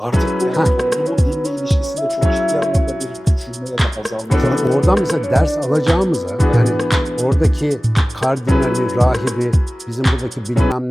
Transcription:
0.12 F#3 C#4 E4 G#4 B4, kick, shaker
0.27 shaker
0.40 F#4, shaker
0.54 B4, shaker
0.66 kick, shaker
0.79 cross-stick, shaker
0.92 cross-stick, shaker
1.06 C#5, shaker
1.18 B4, kick, shaker
1.32 shaker
1.45 C#5, shaker
1.57 shaker
1.70 kick, shaker
1.84 shaker
1.97 E5, shaker
2.10 shaker
2.21 F#3 C#4 E4 G#4 C#5, kick, shaker
2.36 shaker
2.49 shaker
2.62 cross-stick, shaker
2.74 kick, shaker
2.88 shaker
3.01 shaker
3.15 shaker
3.27 kick, shaker
3.41 shaker
3.54 shaker
3.66 shaker
3.79 kick, clap, shaker
3.93 shaker
4.05 cross-stick, shaker
4.19 shaker
4.30 E3 B3 D4 F#4 A4, kick, shaker
4.45 shaker
4.57 A4, shaker
4.71 B4, shaker
4.83 kick, shaker
4.97 cross-stick, shaker
5.10 cross-stick, shaker
5.23 C#5, shaker
5.36 D5, kick, shaker
5.50 shaker
5.62 B4, shaker
5.75 shaker
5.88 kick, clap, shaker
6.01 shaker
6.14 B4, shaker
6.28 shaker
6.39 E3 B3 D4 F#4 G#4, kick, shaker
6.53 mid tom, shaker
6.66 shaker
6.79 cross-stick, shaker
6.92 kick, clap, shaker
7.06 shaker
7.18 shaker
7.32 kick, shaker
7.44 kick, shaker
7.58 shaker
7.71 shaker
7.84 mid tom, shaker
7.97 kick, clap, shaker
8.10 shaker
8.23 cross-stick, shaker
8.37 shaker
8.47 F#3 C#4 E4 G#4 B4, kick, shaker
8.62 shaker
8.75 shaker
8.89 shaker
9.01 kick, shaker
9.14 cross-stick, shaker
9.27 cross-stick, shaker
9.41 shaker
9.53 kick, shaker
9.67 shaker
9.80 shaker
9.93 shaker
10.05 kick, clap, shaker
10.19 shaker
10.32 shaker
10.45 shaker
10.56 F#3 C#4 E4 G#4 B4, kick, shaker

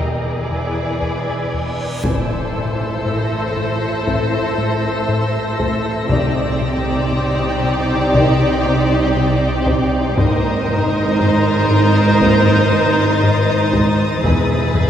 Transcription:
Already playing: reverse cymbal
0.00 E1 E2 E4 G#4 B4 D5 G#5
0.51 E2
1.02 E2
1.54 E2
2.03 A1 A2 E3 C4 E4 A4 C5 E5 E6, taiko, impact
2.55 A2
3.06 A2 A#6
3.57 A2
4.07 A2 E3 C4, taiko
4.58 A2
5.09 A2
5.59 A3, taiko
6.09 C2 C3 D#3 D#4 G4 C5 D5 G5, taiko
6.61 C3
7.12 C3
7.64 C3
8.14 C3 D#3 D5, taiko
8.66 C3
9.16 C3
9.66 C4, taiko
10.16 G#1 G#2 A#3 C4 D#4 A#4 C5 D#5 A#5 D#6, taiko
10.68 G#2, taiko low
11.19 G#2 A6, taiko low
11.71 G#2
12.21 G#2 A#3 C4, taiko
12.46 taiko low
12.73 G#2
13.23 G#2
13.73 G#3, taiko
14.23 E1 E2 G#3 B3 E4 G#4 B4 E5, taiko, cymbal swell
14.32 E2
14.40 E2
14.47 E2
14.55 E2
14.61 E2
14.69 E2
14.75 E2, taiko low
14.84 E2

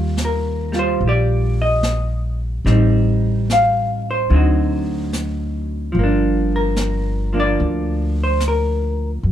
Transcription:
Already playing: D#2 D#3 G3 F4
0.17 snare, hi-hat pedal
0.25 A#4
0.72 G3 F4, snare
0.79 C5
1.00 A#1, brush sweep
1.08 G4 D5
1.62 D#5
1.83 snare, hi-hat pedal
2.65 A1 G3 C4 D#4, brush sweep, snare
3.50 F5, snare, hi-hat pedal
4.11 C5
4.30 D2 D3 F#3 C4, brush sweep
4.34 D#4 F#4
5.13 snare, hi-hat pedal
5.92 G1 F3, brush sweep
5.99 A#3
6.04 D4
6.56 A#4
6.76 snare, hi-hat pedal
7.33 F3 A#3 D4
7.40 D5
7.59 D2, brush sweep
8.24 C5
8.40 snare, hi-hat pedal
8.48 A#4
9.23 F#2, brush sweep

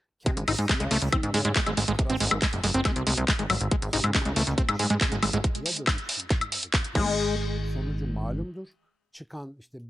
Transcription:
0.26 G#3, kick, closed hi-hat
0.37 G#1, closed hi-hat
0.48 G#1 D#4, open hi-hat, high woodblock
0.59 G#2, closed hi-hat
0.69 G#3, kick, clap, closed hi-hat
0.80 C#2 G#3, closed hi-hat
0.91 C#2 A3, open hi-hat
1.02 C#2, closed hi-hat
1.12 C4, kick, closed hi-hat, high woodblock
1.23 G#2, closed hi-hat
1.34 G#2 G#3, open hi-hat
1.45 G#2 G#3, closed hi-hat
1.56 G#3, kick, clap, closed hi-hat
1.66 G#1 G#3, closed hi-hat, high woodblock
1.77 G#1 G#3, open hi-hat
1.88 G#1 G#3, closed hi-hat
1.99 kick, closed hi-hat
2.10 G#1 C4, closed hi-hat
2.20 G#1 G#3, open hi-hat
2.31 G#1 G#3, high woodblock
2.42 G#3, kick, clap, closed hi-hat
2.53 F#1, closed hi-hat
2.64 F#1 G#3, open hi-hat
2.74 F#1 C4, closed hi-hat
2.85 G#3, kick, clap, closed hi-hat, high woodblock
2.96 C2, closed hi-hat
3.07 C2 G#3, open hi-hat
3.17 C2, closed hi-hat
3.28 G#3, kick, clap, closed hi-hat
3.39 G#1 G#3, closed hi-hat
3.50 G#1 F#3, open hi-hat, high woodblock
3.61 G#1, closed hi-hat
3.71 G#3, kick, closed hi-hat
3.82 G#1, closed hi-hat
3.93 G#1 D#4, open hi-hat
4.04 G#2, closed hi-hat, high woodblock
4.15 G#3, kick, clap, closed hi-hat
4.25 C#2 G#3, closed hi-hat
4.36 C#2 A3, open hi-hat
4.47 C#2, closed hi-hat
4.58 C4, kick, closed hi-hat
4.69 G#2, closed hi-hat, high woodblock
4.79 G#2 G#3, open hi-hat
4.90 G#2 G#3, closed hi-hat
5.01 G#3, kick, clap, closed hi-hat
5.12 G#1 G#3, closed hi-hat
5.23 G#1 G#3, open hi-hat, high woodblock
5.33 G#1 G#3, closed hi-hat
5.44 kick, closed hi-hat
5.55 closed hi-hat
5.66 open hi-hat
5.77 closed hi-hat
5.87 kick, clap, closed hi-hat, high woodblock
5.98 closed hi-hat
6.09 open hi-hat
6.20 closed hi-hat
6.30 kick, clap, closed hi-hat
6.41 closed hi-hat, high woodblock
6.52 open hi-hat
6.63 closed hi-hat
6.74 kick, clap, closed hi-hat
6.84 closed hi-hat
6.95 G#1 G#3, kick, crash

